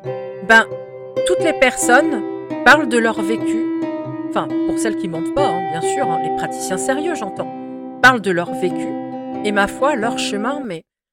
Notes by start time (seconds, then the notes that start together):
0.04 C3 G3 G4 C5
0.49 C5
0.71 G3 C5
1.16 C5
1.37 C3 G4
1.82 E4
2.04 G3
2.50 D#4
2.71 C3
3.17 E4
3.38 G3 E4
3.82 D#4
4.05 C3
4.50 E4
4.71 G3
5.14 E4
5.36 C3 G4
5.82 G4
6.03 E3 C4
6.48 C4
6.70 G2 G3
7.14 E4
7.37 E3 C4
8.03 C3
8.47 C4
8.70 E3 E4
9.12 C4
9.32 G2 G3
9.79 E4
10.02 E3 C4